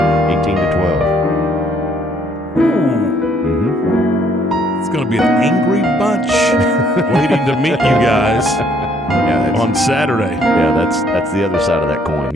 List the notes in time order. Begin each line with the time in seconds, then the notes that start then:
Already playing: D#2 D#3 G3 F4 D5 F5
0.56 D#5
1.01 D5
1.05 G4
1.23 F3 D4 D#4
2.55 C#3 B3 D#4
2.60 E4
3.22 B4
3.44 G#4
3.66 F#4
3.83 F#2 F#3
3.90 A#3 E4
4.51 A#5
5.19 B2 A#3 C#4 D#4 D#5 F#5
5.84 F5
6.29 A#4 D#5
6.49 A#3 C#4
7.15 G#5
7.80 D2 C3 G#3 F4 F5
7.85 C5
8.25 G5
8.46 G#5
9.08 G2 F3 F5
9.15 B3 D#4 B4
9.76 G5
10.39 C3 A#3 F5
10.45 C4 A#4
10.50 D#4
11.07 D#5
11.54 A#4 D5
12.09 D#5
12.24 D5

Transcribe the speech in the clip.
eighteen to twelve. Ooh, Mm-hmm. it's going to be an angry bunch waiting to meet you guys Yeah, that's on Saturday. yeah, that's that's the other side of that coin.